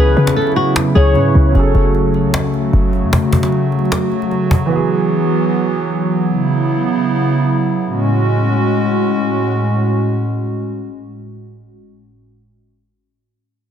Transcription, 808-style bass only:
0.00 0.16 C#2 loud
0.17 0.93 C#3 loud
0.96 1.17 C#2 loud
1.15 1.34 G#2 loud
1.35 1.54 C#2 loud
1.55 1.74 F#1 loud
1.75 2.26 F#1 loud
2.25 2.71 C#2 loud
2.73 3.05 F#1 loud
3.04 3.12 F#2 loud

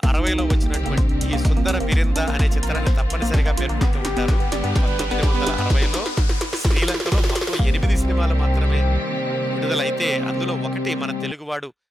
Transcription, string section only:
0.03 1.90 D#3 medium
0.03 3.77 A#3 medium
0.03 1.90 C4 medium
0.03 1.90 G4 medium
1.92 5.66 D3 medium
1.92 3.79 C4 medium
1.92 3.79 F4 medium
3.81 5.68 G3 medium
3.81 5.68 B3 medium
3.81 5.68 G4 medium
7.59 11.32 D#3 medium
7.59 11.32 A#3 medium
7.59 11.32 C4 medium
7.59 11.32 G4 medium

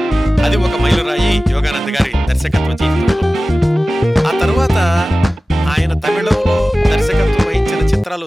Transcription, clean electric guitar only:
0.00 0.10 C4 medium
0.00 0.10 D#4 medium
0.00 0.11 G4 medium
0.00 0.12 C5 medium
0.11 0.27 C4 medium
0.11 0.25 D#4 medium
0.11 0.25 G4 medium
0.11 0.25 D#5 medium
0.26 muted clean electric guitar stroke soft
0.38 0.58 G#3 medium
0.38 0.52 D4 medium
0.38 0.52 F4 loud
0.38 0.52 A#4 medium
0.53 muted clean electric guitar stroke soft
0.65 0.79 G#3 medium
0.65 0.79 D4 medium
0.65 0.78 F4 medium
0.65 0.78 A#4 medium
0.79 0.95 G#3 medium
0.79 0.94 D4 medium
0.79 0.94 F4 medium
0.79 0.94 A#4 medium
1.05 muted clean electric guitar stroke soft
1.18 1.38 G#3 medium
1.18 1.32 D4 medium
1.18 1.32 F4 medium
1.18 1.31 A#4 loud
1.32 muted clean electric guitar stroke soft
1.59 muted clean electric guitar stroke soft
1.71 1.92 G#3 medium
1.71 1.86 D4 medium
1.71 1.85 F4 medium
1.71 1.85 C5 medium
1.86 muted clean electric guitar stroke soft
1.99 muted clean electric guitar stroke soft
2.13 2.25 G#3 medium
2.13 2.25 D4 medium
2.13 2.25 F4 medium
2.13 2.26 A#4 medium
2.40 muted clean electric guitar stroke soft
2.53 2.74 A#3 medium
2.53 2.67 C#4 medium
2.53 2.67 G4 medium
2.53 2.66 A#4 medium
2.67 muted clean electric guitar stroke soft
2.79 2.94 A#3 medium
2.79 2.94 C#4 medium
2.79 2.94 G4 medium
2.79 2.93 A#4 medium
2.94 3.10 A#3 medium
2.94 3.10 C#4 soft
2.94 3.10 G4 medium
2.94 3.10 A#4 soft
3.21 muted clean electric guitar stroke soft
3.34 3.55 A#3 medium
3.34 3.49 C#4 medium
3.34 3.48 G4 medium
3.34 3.48 A#4 medium
3.49 muted clean electric guitar stroke medium
3.62 muted clean electric guitar stroke soft
3.76 muted clean electric guitar stroke medium
3.88 4.08 A#3 medium
3.88 4.03 C#4 medium
3.88 4.03 G4 medium
3.88 4.02 A#4 medium
4.03 muted clean electric guitar stroke soft
4.16 muted clean electric guitar stroke soft
4.30 4.42 A#3 medium
4.30 4.42 C#4 medium
4.30 4.43 G4 medium
4.30 4.44 A#4 medium
4.43 4.59 A#3 medium
4.43 4.56 C#4 medium
4.43 4.56 G4 medium
4.43 4.56 C5 medium
4.57 muted clean electric guitar stroke soft
4.69 4.90 F3 medium
4.69 4.83 C4 medium
4.69 4.83 D#4 medium
4.69 4.82 A4 medium
4.84 muted clean electric guitar stroke soft
4.95 5.10 F3 medium
4.95 5.10 C4 medium
4.95 5.09 D#4 medium
4.95 5.09 A4 medium
5.10 5.26 F3 medium
5.10 5.26 C4 medium
5.10 5.26 D#4 medium
5.10 5.25 A4 medium
5.37 muted clean electric guitar stroke soft
5.50 5.71 F3 medium
5.50 5.64 C4 medium
5.50 5.64 D#4 medium
5.50 5.63 A4 medium
5.64 muted clean electric guitar stroke soft
5.91 muted clean electric guitar stroke soft
6.04 6.25 F3 medium
6.04 6.18 C4 medium
6.04 6.18 D#4 medium
6.04 6.18 C5 medium
6.18 muted clean electric guitar stroke soft
6.31 muted clean electric guitar stroke soft
6.46 6.57 F3 medium
6.46 6.58 C4 medium
6.46 6.58 D#4 medium
6.46 6.58 A4 medium
6.59 muted clean electric guitar stroke soft
6.74 muted clean electric guitar stroke soft
6.85 7.06 D#3 medium
6.85 7.00 G#3 medium
6.85 6.99 C4 medium
6.85 6.99 G4 loud
7.00 muted clean electric guitar stroke medium
7.12 7.26 D#3 medium
7.12 7.26 G#3 medium
7.12 7.26 C4 medium
7.12 7.25 G4 medium
7.26 7.42 D#3 soft
7.26 7.42 G#3 soft
7.26 7.42 C4 soft
7.26 7.41 G4 medium
7.53 muted clean electric guitar stroke soft
7.66 7.86 D#3 medium
7.66 7.80 G#3 medium
7.66 7.79 C4 loud
7.66 7.79 G4 medium
7.80 muted clean electric guitar stroke soft
7.93 muted clean electric guitar stroke soft

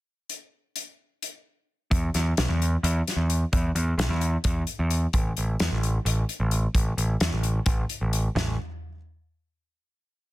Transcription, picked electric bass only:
1.91 2.09 E2 medium
2.15 2.32 E2 medium
2.38 2.47 B1 medium
2.49 2.76 E2 medium
2.83 3.01 E2 medium
3.16 3.44 E2 medium
3.53 3.70 E2 medium
3.75 3.93 E2 medium
3.98 4.07 B1 medium
4.09 4.36 E2 medium
4.45 4.63 E2 loud
4.79 5.06 E2 medium
5.14 5.31 A1 medium
5.38 5.55 A1 medium
5.61 5.69 E2 loud
5.71 5.98 A1 medium
6.05 6.23 A1 loud
6.40 6.66 A1 medium
6.75 6.92 A1 medium
6.98 7.15 A1 medium
7.21 7.29 E2 loud
7.32 7.59 A1 medium
7.66 7.84 A1 loud
8.01 8.28 A1 medium
8.35 8.56 A1 medium

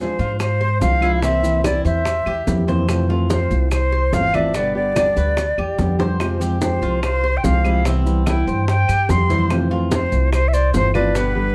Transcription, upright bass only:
0.19 0.77 G#2 medium
0.81 1.79 C2 medium
1.85 2.23 E2 medium
2.26 2.46 E2 medium
2.47 3.45 F2 medium
3.51 4.09 C2 medium
4.12 5.10 G1 medium
5.16 5.55 D2 medium
5.58 5.77 E2 medium
5.79 6.76 F2 medium
6.82 7.40 C2 medium
7.44 8.41 C2 medium
8.47 8.86 G2 medium
8.89 9.08 G2 medium
9.09 10.06 F2 medium
10.12 10.70 C2 medium
10.74 11.54 G1 medium

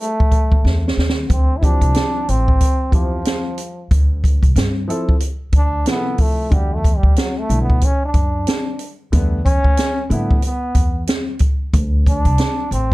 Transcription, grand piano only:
1.61 1.70 E3 medium
1.61 2.55 C4 medium
1.61 2.55 E4 medium
1.61 2.56 G4 medium
1.67 2.58 F3 medium
2.91 3.17 F3 medium
2.91 3.17 C4 medium
2.91 3.18 E4 medium
2.91 3.18 G4 medium
4.88 5.13 F3 medium
4.88 5.13 C4 medium
4.88 5.14 E4 medium
4.88 5.14 A4 medium
5.85 6.52 C3 medium
5.85 6.51 F3 medium
5.85 6.52 E4 medium
5.85 5.95 G#4 medium
5.95 6.56 A4 medium
6.50 6.76 D3 medium
6.50 6.76 G3 medium
6.50 6.77 A3 medium
6.50 6.77 F#4 medium
7.49 7.74 D3 medium
7.49 7.75 G3 medium
7.49 7.75 A3 medium
7.49 7.75 E4 medium
9.12 9.37 D3 medium
9.12 9.38 G3 medium
9.12 9.38 A3 medium
9.12 9.38 B3 loud
10.09 10.35 D3 medium
10.09 10.35 G3 medium
10.09 10.36 A3 medium
10.09 10.36 E4 medium

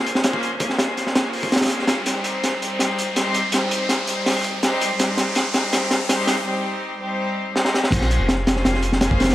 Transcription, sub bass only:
0.00 0.59 F1 medium
0.88 1.53 F1 medium
1.52 1.60 G#1 loud
1.61 1.69 F1 medium
1.70 1.78 A#1 medium
2.07 2.33 C2 loud
2.34 2.78 G1 medium
2.80 3.52 G1 medium
3.81 4.25 G1 medium
4.44 4.61 G1 loud
4.63 4.79 A#1 loud
4.81 4.89 C2 medium
4.99 5.25 C2 loud
5.27 5.71 G1 medium
5.72 6.44 G1 medium
7.92 8.18 A#1 loud
8.20 8.64 F1 medium
8.65 9.34 F1 medium

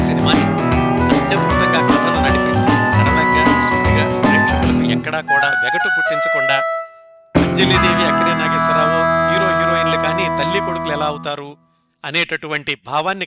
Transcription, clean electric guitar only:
0.00 0.30 E2 medium
0.00 0.30 B2 medium
0.33 0.55 E2 medium
0.33 0.56 C#3 medium
0.58 0.70 E2 medium
0.58 0.70 B2 medium
0.71 1.07 E2 medium
0.71 1.08 B2 medium
1.10 1.33 E2 medium
1.10 1.33 C#3 medium
1.35 1.48 E2 medium
1.35 1.48 B2 medium
1.49 1.86 B2 medium
1.49 1.86 F#3 medium
1.88 2.11 B2 medium
1.88 2.11 G#3 medium
2.13 2.26 B2 medium
2.13 2.26 F#3 medium
2.28 2.64 B2 medium
2.28 2.64 F#3 medium
2.67 2.89 B2 medium
2.67 2.90 G#3 medium
2.92 3.05 B2 medium
2.92 3.05 F#3 medium
3.06 3.42 B2 medium
3.06 3.42 F#3 medium
3.45 3.68 B2 medium
3.45 3.68 G#3 loud
3.71 3.83 B2 medium
3.71 3.83 F#3 medium
3.84 4.20 B2 medium
3.84 4.20 F#3 loud
4.23 4.46 B2 medium
4.23 4.46 G#3 medium
4.49 4.61 B2 medium
4.49 4.61 F#3 medium
4.62 4.95 E2 medium
4.62 4.96 B2 medium
7.35 7.58 F2 medium
7.35 7.58 C3 medium
7.60 7.73 F2 medium
7.60 7.73 C3 medium
7.73 11.23 E3 medium
7.73 11.25 B3 loud
7.73 11.26 E4 loud
7.73 11.27 G#4 loud

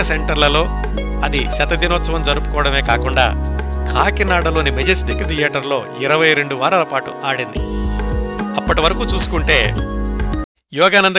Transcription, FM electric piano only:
0.00 0.90 G#3 medium
0.00 0.91 D#4 medium
0.00 0.92 F#4 medium
0.00 0.93 G#4 medium
0.00 0.94 B4 medium
0.93 2.83 G#3 medium
0.93 2.84 D#4 medium
0.93 2.85 F#4 medium
0.99 2.86 A#4 medium
0.99 2.87 B4 medium
2.34 2.60 F#5 medium
2.62 3.13 G#5 medium
2.85 5.03 C#3 medium
2.85 5.04 C#4 medium
2.85 5.05 D#4 medium
2.91 5.06 F#4 medium
2.91 5.07 B4 medium
5.06 7.23 C#3 medium
5.06 7.24 C#4 medium
5.06 7.25 D#4 medium
5.11 7.26 F#4 medium
5.11 5.18 A4 medium
5.20 7.31 A#4 medium
7.55 8.23 G#3 loud
7.55 8.24 D#4 loud
7.55 8.24 F#4 loud
7.55 8.25 A#4 loud
7.55 8.25 B4 loud
8.38 8.84 G#3 medium
8.38 8.84 D#4 medium
8.38 8.85 F#4 medium
8.38 8.85 A#4 medium
8.38 8.48 B4 medium
8.48 8.89 C#5 medium
8.93 9.61 G#3 medium
8.93 9.61 D#4 medium
8.93 9.62 F#4 medium
8.93 9.62 A#4 medium
8.93 9.63 B4 medium
9.75 10.43 G#3 loud
9.75 10.44 D#4 medium
9.75 10.44 F#4 medium
9.75 10.44 A#4 medium
9.75 10.44 C#5 loud

